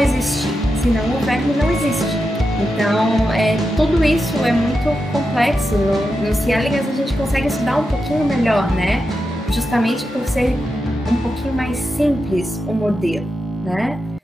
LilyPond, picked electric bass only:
\new Staff \with { instrumentName = "Picked electric bass" } { \clef bass \time 4/4 \key a \mixolydian \tempo 4 = 152 d,4. d,8 d,2 | a,,2 a,2 | a,,4. a,,8 a,,8 b,,8 a,,8 g,,8 | g,,2 d,8 d,4 d,8~ |
d,4. r8 a,,8 d,4. | a,,2 e,8 e,4. | d,8 r4. a,,8 d,4. | a,,1~ |
a,,1 | }